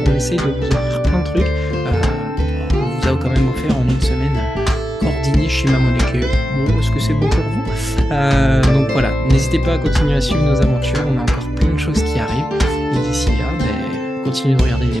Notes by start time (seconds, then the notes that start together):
Already playing: B1 B2 D4 B4
0.05 G4 B4, kick
0.38 C2 B4, clap
0.62 A4
0.71 B1 G4 D5, kick, clap
1.04 D2 D3 D5, kick
1.37 D2 D3
1.41 C5
1.70 F4 C5
1.91 F2 A4
2.03 D3 C4, kick, clap
2.37 D2 A4 B4
2.70 D3 F4 A4, kick
3.03 E2 A4, clap
3.25 C5
3.36 F4, kick, snare
3.56 D2, snare
3.69 B1 A4, snare
3.88 snare
4.02 C2 A4, kick, crash
4.34 E4
4.55 A1 G4
4.67 A4, kick, clap
5.01 C2 E4 A4
5.34 C2 A4 C5, kick
5.67 B1 C4 C5, clap
6.00 C2 A4 D5, kick, clap
6.22 C5
6.33 A1 A2, kick
6.66 A1 A2 C5
7.00 A1 E4
7.22 A4
7.32 A4, kick, clap
7.65 G1 E4 A4
7.98 A4, kick
8.31 A1 C4, clap
8.63 A1 A4, kick, clap
8.67 D5
8.89 C5
8.97 A1 E4
9.30 B1 B2, kick
9.34 C5
9.63 G4
9.84 G1 B4
9.96 B4, kick, clap
10.29 B1 G4 D5
10.62 B1 A4, kick
10.82 B4
10.95 A1 D4, clap
11.27 B1 B4, kick, clap
11.61 D2 D3, kick
11.94 D2 D3 A4
12.28 D2 F4, tambourine
12.51 G4
12.60 A4, kick, clap
12.93 C2 F4 B4, tambourine
13.26 A4 C5, kick
13.59 D2 C4, tambourine
13.93 A4
14.25 F4
14.59 C2 A4, kick, crash
14.91 E4, tambourine